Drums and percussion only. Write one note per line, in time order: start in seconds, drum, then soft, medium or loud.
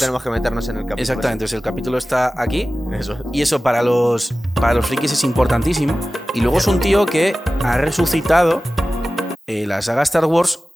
4.04 high tom medium
4.30 mid tom medium
4.44 floor tom medium
4.57 kick loud
4.57 low conga medium
4.57 shaker medium
4.71 shaker medium
4.83 shaker medium
4.97 cross-stick loud
4.97 low bongo medium
4.97 shaker medium
5.08 high bongo medium
5.08 shaker medium
5.24 shaker medium
5.36 kick medium
5.36 shaker medium
5.50 cross-stick loud
5.50 mid tom loud
5.50 shaker medium
5.62 kick medium
5.62 low conga medium
5.62 shaker medium
5.77 shaker medium
5.88 kick loud
5.88 mid tom medium
5.88 low bongo medium
5.88 shaker medium
6.02 shaker loud
6.14 cross-stick loud
6.14 high bongo medium
6.14 shaker medium
6.28 shaker medium
6.40 low bongo medium
6.40 low conga medium
6.40 shaker soft
6.54 mid tom loud
6.54 shaker loud
6.67 low conga medium
6.67 shaker medium
6.82 shaker soft
6.94 shaker medium
7.07 cross-stick loud
7.07 low bongo medium
7.07 shaker loud
7.19 high bongo medium
7.19 shaker medium
7.34 shaker medium
7.46 kick medium
7.46 cross-stick medium
7.46 shaker medium
7.60 mid tom loud
7.60 shaker medium
7.73 kick loud
7.73 low conga medium
7.73 shaker medium
7.87 shaker medium
7.99 kick loud
7.99 cross-stick loud
7.99 mid tom medium
7.99 low bongo medium
7.99 shaker medium
8.12 shaker loud
8.24 kick medium
8.24 high bongo medium
8.24 shaker medium
8.38 shaker medium
8.51 cross-stick medium
8.51 low bongo medium
8.51 low conga medium
8.51 shaker soft
8.65 mid tom loud
8.65 shaker medium
8.78 kick loud
8.78 low conga medium
8.78 shaker medium
8.92 shaker medium
9.04 shaker medium
9.18 cross-stick loud
9.18 low bongo medium
9.18 shaker loud
9.30 high bongo medium
9.30 shaker medium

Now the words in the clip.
tenemos que meternos en el capítulo. Exactamente, entonces el capítulo está aquí. Eso. Y eso para los, para los frikis es importantísimo. Y luego es un tío que ha resucitado eh, la saga Star Wars